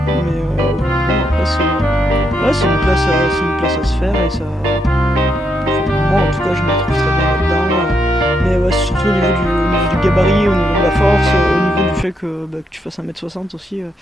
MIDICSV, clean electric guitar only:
0, 0, Header, 1, 3, 480
1, 0, Start_track
1, 0, Key_signature, -3, "minor"
1, 0, Tempo, 508906
1, 732, Time_signature, 4, 2, 24, 8
1, 11343, End_track
2, 0, Start_track
2, 0, Title_t, "Clean electric guitar"
2, 0, Program_c, 0, 27
2, 69, Note_on_c, 0, 67, 80
2, 78, Note_on_c, 0, 71, 81
2, 83, Note_on_c, 0, 74, 90
2, 183, Note_off_c, 0, 67, 0
2, 187, Note_off_c, 0, 71, 0
2, 190, Note_off_c, 0, 74, 0
2, 548, Note_on_c, 0, 67, 70
2, 555, Note_on_c, 0, 71, 71
2, 562, Note_on_c, 0, 74, 88
2, 662, Note_off_c, 0, 67, 0
2, 666, Note_off_c, 0, 71, 0
2, 670, Note_off_c, 0, 74, 0
2, 1026, Note_on_c, 0, 67, 84
2, 1033, Note_on_c, 0, 72, 96
2, 1039, Note_on_c, 0, 75, 98
2, 1141, Note_off_c, 0, 67, 0
2, 1145, Note_off_c, 0, 72, 0
2, 1148, Note_off_c, 0, 75, 0
2, 1501, Note_on_c, 0, 67, 80
2, 1508, Note_on_c, 0, 72, 100
2, 1515, Note_on_c, 0, 75, 96
2, 1619, Note_off_c, 0, 67, 0
2, 1622, Note_off_c, 0, 72, 0
2, 1626, Note_off_c, 0, 75, 0
2, 1982, Note_on_c, 0, 67, 82
2, 1991, Note_on_c, 0, 70, 77
2, 1997, Note_on_c, 0, 74, 80
2, 2099, Note_off_c, 0, 67, 0
2, 2104, Note_off_c, 0, 70, 0
2, 2107, Note_off_c, 0, 74, 0
2, 2460, Note_on_c, 0, 67, 76
2, 2469, Note_on_c, 0, 70, 80
2, 2477, Note_on_c, 0, 74, 93
2, 2578, Note_off_c, 0, 67, 0
2, 2583, Note_off_c, 0, 70, 0
2, 2587, Note_off_c, 0, 74, 0
2, 2942, Note_on_c, 0, 67, 76
2, 2949, Note_on_c, 0, 72, 85
2, 2955, Note_on_c, 0, 75, 80
2, 3059, Note_off_c, 0, 67, 0
2, 3063, Note_off_c, 0, 72, 0
2, 3065, Note_off_c, 0, 75, 0
2, 3426, Note_on_c, 0, 67, 82
2, 3434, Note_on_c, 0, 72, 87
2, 3443, Note_on_c, 0, 75, 85
2, 3541, Note_off_c, 0, 67, 0
2, 3545, Note_off_c, 0, 72, 0
2, 3549, Note_off_c, 0, 75, 0
2, 3904, Note_on_c, 0, 65, 81
2, 3911, Note_on_c, 0, 70, 76
2, 3919, Note_on_c, 0, 74, 87
2, 4019, Note_off_c, 0, 65, 0
2, 4023, Note_off_c, 0, 70, 0
2, 4027, Note_off_c, 0, 74, 0
2, 4380, Note_on_c, 0, 65, 83
2, 4387, Note_on_c, 0, 70, 90
2, 4396, Note_on_c, 0, 74, 97
2, 4497, Note_off_c, 0, 65, 0
2, 4501, Note_off_c, 0, 70, 0
2, 4505, Note_off_c, 0, 74, 0
2, 4863, Note_on_c, 0, 63, 85
2, 4870, Note_on_c, 0, 67, 88
2, 4879, Note_on_c, 0, 72, 104
2, 4979, Note_off_c, 0, 63, 0
2, 4982, Note_off_c, 0, 67, 0
2, 4987, Note_off_c, 0, 72, 0
2, 5340, Note_on_c, 0, 63, 79
2, 5348, Note_on_c, 0, 67, 78
2, 5353, Note_on_c, 0, 72, 101
2, 5457, Note_off_c, 0, 63, 0
2, 5461, Note_off_c, 0, 67, 0
2, 5463, Note_off_c, 0, 72, 0
2, 5822, Note_on_c, 0, 67, 95
2, 5829, Note_on_c, 0, 70, 94
2, 5836, Note_on_c, 0, 74, 91
2, 5938, Note_off_c, 0, 67, 0
2, 5941, Note_off_c, 0, 70, 0
2, 5945, Note_off_c, 0, 74, 0
2, 6297, Note_on_c, 0, 67, 83
2, 6304, Note_on_c, 0, 70, 93
2, 6312, Note_on_c, 0, 74, 98
2, 6415, Note_off_c, 0, 67, 0
2, 6419, Note_off_c, 0, 70, 0
2, 6423, Note_off_c, 0, 74, 0
2, 6778, Note_on_c, 0, 63, 86
2, 6786, Note_on_c, 0, 67, 97
2, 6795, Note_on_c, 0, 72, 93
2, 6896, Note_off_c, 0, 63, 0
2, 6899, Note_off_c, 0, 67, 0
2, 6904, Note_off_c, 0, 72, 0
2, 7254, Note_on_c, 0, 63, 78
2, 7262, Note_on_c, 0, 67, 84
2, 7268, Note_on_c, 0, 72, 94
2, 7373, Note_off_c, 0, 63, 0
2, 7377, Note_off_c, 0, 67, 0
2, 7381, Note_off_c, 0, 72, 0
2, 7738, Note_on_c, 0, 65, 88
2, 7747, Note_on_c, 0, 70, 90
2, 7753, Note_on_c, 0, 74, 109
2, 7856, Note_off_c, 0, 65, 0
2, 7860, Note_off_c, 0, 70, 0
2, 7863, Note_off_c, 0, 74, 0
2, 8211, Note_on_c, 0, 65, 88
2, 8220, Note_on_c, 0, 70, 82
2, 8226, Note_on_c, 0, 74, 93
2, 8332, Note_off_c, 0, 65, 0
2, 8336, Note_off_c, 0, 70, 0
2, 8339, Note_off_c, 0, 74, 0
2, 8694, Note_on_c, 0, 67, 81
2, 8703, Note_on_c, 0, 72, 86
2, 8712, Note_on_c, 0, 75, 96
2, 8813, Note_off_c, 0, 67, 0
2, 8818, Note_off_c, 0, 72, 0
2, 8822, Note_off_c, 0, 75, 0
2, 9173, Note_on_c, 0, 67, 73
2, 9182, Note_on_c, 0, 72, 75
2, 9189, Note_on_c, 0, 75, 89
2, 9293, Note_off_c, 0, 67, 0
2, 9297, Note_off_c, 0, 72, 0
2, 9301, Note_off_c, 0, 75, 0
2, 9652, Note_on_c, 0, 67, 79
2, 9660, Note_on_c, 0, 70, 85
2, 9668, Note_on_c, 0, 74, 79
2, 9772, Note_off_c, 0, 67, 0
2, 9776, Note_off_c, 0, 70, 0
2, 9780, Note_off_c, 0, 74, 0
2, 10133, Note_on_c, 0, 67, 80
2, 10139, Note_on_c, 0, 70, 86
2, 10148, Note_on_c, 0, 74, 88
2, 10253, Note_off_c, 0, 67, 0
2, 10256, Note_off_c, 0, 70, 0
2, 10260, Note_off_c, 0, 74, 0
2, 10614, Note_on_c, 0, 67, 91
2, 10624, Note_on_c, 0, 72, 86
2, 10631, Note_on_c, 0, 75, 97
2, 10733, Note_off_c, 0, 67, 0
2, 10738, Note_off_c, 0, 72, 0
2, 10742, Note_off_c, 0, 75, 0
2, 11090, Note_on_c, 0, 67, 79
2, 11101, Note_on_c, 0, 72, 93
2, 11108, Note_on_c, 0, 75, 86
2, 11211, Note_off_c, 0, 67, 0
2, 11217, Note_off_c, 0, 72, 0
2, 11220, Note_off_c, 0, 75, 0
2, 11343, End_track
3, 0, Start_track
3, 0, Title_t, "Muted clean electric guitar strokes"
3, 259, Note_on_c, 9, 29, 41
3, 353, Note_off_c, 9, 29, 0
3, 1210, Note_on_c, 9, 29, 42
3, 1304, Note_off_c, 9, 29, 0
3, 3130, Note_on_c, 9, 29, 44
3, 3224, Note_off_c, 9, 29, 0
3, 5048, Note_on_c, 9, 29, 45
3, 5142, Note_off_c, 9, 29, 0
3, 6965, Note_on_c, 9, 29, 46
3, 7059, Note_off_c, 9, 29, 0
3, 8881, Note_on_c, 9, 29, 44
3, 8976, Note_off_c, 9, 29, 0
3, 10798, Note_on_c, 9, 29, 50
3, 10892, Note_off_c, 9, 29, 0
3, 11343, End_track
0, 0, End_of_file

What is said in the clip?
Mais euh, bon après c'est voilà c'est une place à, c'est une place à se faire et ça moi en tout cas je m'y retrouve très bien là-dedans. Euh. mais ouais c'est surtout au niveau du au niveau du gabarit, au niveau de la force, au niveau du fait que, bah, que tu fasses 1m60 aussi.